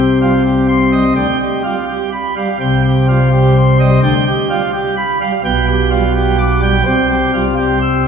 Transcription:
Already playing: C2 C3 G4
0.21 G3 F4
0.45 G4
0.68 C6
0.92 G3 D#5
1.16 D2 D3 G5
1.41 G4
1.64 G3 F4
1.88 G4
2.12 B5
2.37 G3 F5
2.60 C2 C3 G5
2.85 G4
3.08 G3 F4
3.32 G4
3.56 C6
3.80 G3 D#5
4.03 D2 D3 G5
4.27 G4
4.50 G3 F4
4.73 G4
4.97 B5
5.21 G3 F5
5.45 B1 B2 G5
5.68 G4
5.91 G3 F4
6.15 G4
6.38 D6
6.62 G3 G5
6.85 C2 C3 G5
7.09 G4
7.34 G3 F4
7.56 G4
7.81 E6

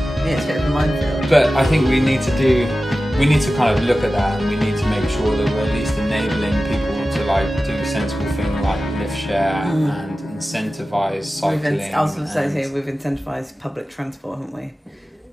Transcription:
Already playing: C#2 C#3 E3 G#3 C#4 E4 G#4 C#5 D#5
0.16 C#2 E4, kick, open hi-hat
0.37 G#3 C#4 D#4 F#4 G#4, snare, open hi-hat
0.47 G#4
0.58 C#2 E4, kick, open hi-hat
0.80 C#3 E3 G#3 C#4 D#4 G#4 D#5, kick, open hi-hat
1.01 C#2 F#4 G#4, kick, open hi-hat
1.21 C#2 G#3 C#4 D#4 E4 G#4 D#5, snare, open hi-hat
1.43 C#2 G#3 C#4 D#4 F#4 G#4, open hi-hat
1.54 G#4
1.62 G#1 G#2 D#3 G#3 B3 D#4 G#4 B4, kick, closed hi-hat, crash
1.85 G#3 B3 D#4 G#4, kick, closed hi-hat
1.97 G#1
2.06 G#1 G#2 D#3 G#3 B3 D#4 G#4 D#5, snare, closed hi-hat
2.27 G#1 G#3 A3 B3 D#4 G#4 C#5, kick, closed hi-hat
2.38 B3
2.48 G#1 G#3 B3 D#4 G#4, kick, closed hi-hat
2.69 G#1 G#3 B3 D#4 G#4, closed hi-hat
2.83 B4
2.91 G#1 G#2 D#3 G#3 B3 D#4 G#4, snare, closed hi-hat
3.12 G#1 D#4 A4, kick, open hi-hat
3.33 G#1 G#2 D#3 G#3 B3 D#4 G#4, kick, closed hi-hat
3.54 G#3 B3 D#4 G#4, closed hi-hat
3.67 G#1
3.76 G#1 G#2 D#3 G#3 B3 C#4 D#4 G#4, snare, closed hi-hat
3.87 D#4
3.97 G#1 G#3 B3 D#4 G#4, closed hi-hat
4.18 G#1 G#3 B3 D#4 G#4 B4, kick, closed hi-hat
4.40 G#1 G#3 B3 D#4 G#4, closed hi-hat
4.61 G#1 G#2 D#3 G#3 B3 D#4 G#4, snare, closed hi-hat
4.82 G#1 D#4 F#4, kick, open hi-hat
5.01 C#2 C#3 D#4 E4 C#5, kick, closed hi-hat
5.05 E3 G#3 C#4 D#4 G#4
5.25 E3 G#3 C#4 D#4 G#4, kick, closed hi-hat
5.36 C#2
5.46 C#2 C#3 E3 G#3 C#4 D#4 G#4 D#5, snare, closed hi-hat
5.66 C#2 G#3 C#4 D#4 G#4 C#5, kick, closed hi-hat
5.89 C#2 E3 G#3 C#4 D#4 G#4, kick, closed hi-hat
6.09 C#2 G#3 C#4 D#4 G#4, closed hi-hat
6.19 B4
6.29 C#2 C#3 E3 G#3 C#4 D#4 G#4 B4, snare, closed hi-hat
6.51 C#2 D#4 C#5, kick, open hi-hat
6.72 C#2 C#3 E3 G#3 C#4 D#4 G#4, kick, closed hi-hat
6.93 E3 G#3 C#4 D#4 G#4, closed hi-hat
7.05 C#2
7.15 C#2 C#3 E3 G#3 C#4 D#4 G#4, snare, closed hi-hat
7.35 C#2 G#3 C#4 D#4 G#4, kick, closed hi-hat
7.57 C#2 E3 G#3 C#4 D#4 G#4, kick, closed hi-hat
7.78 C#2 G#3 C#4 D#4 G#4, closed hi-hat
8.00 C#2 C#3 E3 G#3 C#4 D#4 E4 G#4 C#5, snare, closed hi-hat
8.20 C#2 D#4, mid tom, open hi-hat
8.31 floor tom
8.36 C#3 D#4
8.41 C#2 E3 G#3 E4 C#5, kick, snare
8.47 G#3 C#4 D#4
8.53 D#4 G#4
8.57 C#3 D#4
8.62 C#2 E3 G#3 E4, kick, crash
8.68 C#4 D#4 C#5
8.72 G#3 G#4
8.78 D#4

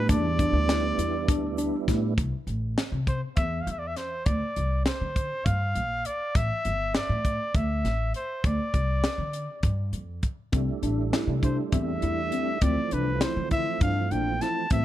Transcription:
Already playing: A2 G3 B3 D4 E4
0.09 E2 D4 D5, kick, closed hi-hat, shaker
0.39 D4, kick, closed hi-hat, shaker
0.53 D2
0.68 E4, snare, closed hi-hat, shaker
0.98 E2 E4, closed hi-hat, shaker
1.28 D4, kick, closed hi-hat
1.42 D2
1.58 D4, closed hi-hat, shaker
1.88 A2 E4, kick, snare, closed hi-hat, shaker
2.18 C2, kick, closed hi-hat
2.47 A1, closed hi-hat
2.78 snare, closed hi-hat
2.92 C3
3.07 C5, kick, closed hi-hat
3.37 E2 E5, kick, closed hi-hat
3.61 F5
3.67 E2 E5, closed hi-hat
3.79 D5
3.87 E5
3.97 C5, snare, closed hi-hat
4.26 D2 D5, kick, closed hi-hat
4.56 C2, closed hi-hat
4.86 C5, snare, closed hi-hat
5.01 D3
5.16 kick, closed hi-hat
5.45 G2 F5, kick, closed hi-hat
5.75 A#1, closed hi-hat
6.05 D5, closed hi-hat
6.35 A1 E5, kick, closed hi-hat
6.65 G1, closed hi-hat
6.95 D5, snare, closed hi-hat
7.09 A2
7.25 kick, closed hi-hat
7.55 D2 E5, kick, closed hi-hat
7.85 A1, snare, closed hi-hat
8.14 C5, closed hi-hat
8.44 D2 D5, kick, closed hi-hat
8.74 C2, kick, closed hi-hat
9.04 snare, closed hi-hat
9.18 D3
9.33 closed hi-hat
9.63 G2, kick, closed hi-hat
9.93 F2, closed hi-hat
10.23 kick, closed hi-hat
10.52 C2 G3 A3 C4 D4 E4, kick, closed hi-hat
10.82 A1 D4, closed hi-hat
11.13 E4, snare, closed hi-hat
11.27 C3
11.43 D4 C5, kick, closed hi-hat
11.72 E2 C4 E5, kick, closed hi-hat
12.02 E2 E4, closed hi-hat
12.32 C4, closed hi-hat
12.61 D2 E3 F3 A3 C4 D5, kick, closed hi-hat
12.91 C2 D4 B4, closed hi-hat
13.21 E4 C5, snare, closed hi-hat
13.37 D3
13.51 E4 E5, kick, closed hi-hat
13.81 G2 D4 F5, kick, closed hi-hat
14.11 A#1 D4 G5, closed hi-hat
14.41 E4 A5, snare, closed hi-hat
14.70 A1 E3 G3 B3 C4 E5, kick, closed hi-hat

